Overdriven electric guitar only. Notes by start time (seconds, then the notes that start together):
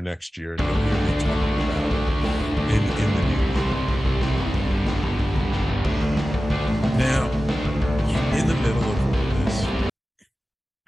0.59 D3 A3 D4
0.75 D3 A3 D4
0.92 D3 A3 D4
1.08 D3 A3 D4
1.25 D3 A3 D4
1.42 D3 A3 D4
1.58 D3 A3 D4
1.75 D3 A3 D4
1.90 D3 A3 D4
2.08 D3 A3 D4
2.24 D3 A3 D4
2.41 D3 A3 D4
2.58 D3 A3 D4
2.73 D3 A3 D4
2.90 D3 A3 D4
3.07 D3 A3 D4
3.23 C3 G3 C4
3.40 C3 G3 C4
3.56 C3 G3 C4
3.72 C3 G3 C4
3.88 C3 G3 C4
4.04 C3 G3 C4
4.21 C3 G3 C4
4.38 C3 G3 C4
4.55 G2 D3 G3
4.71 G2 D3 G3
4.86 G2 D3 G3
5.03 G2 D3 G3
5.19 G2 D3 G3
5.35 G2 D3 G3
5.51 G2 D3 G3
5.68 G2 D3 G3
5.85 D3 A3 D4
6.02 D3 A3
6.18 D3 A3
6.34 D3 A3
6.50 D3 A3 D4
6.67 D3 A3
6.84 D3 A3
7.00 D3 A3 D4
7.16 D3 A3
7.33 D3 A3
7.49 D3 A3 D4
7.66 D3 A3
7.82 D3 A3
7.99 D3 A3
8.14 D3 A3 D4
8.31 D3 A3
8.48 C3 G3 C4
8.65 C3 G3
8.82 C3 G3
8.99 C3 G3
9.13 C3 G3 C4
9.30 C3 G3
9.47 C3 G3
9.63 C3 G3 C4
9.80 G2 D3 G3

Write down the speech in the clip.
next year. And you'll hear me talking about it in, in the new year. Now, in the middle of all this,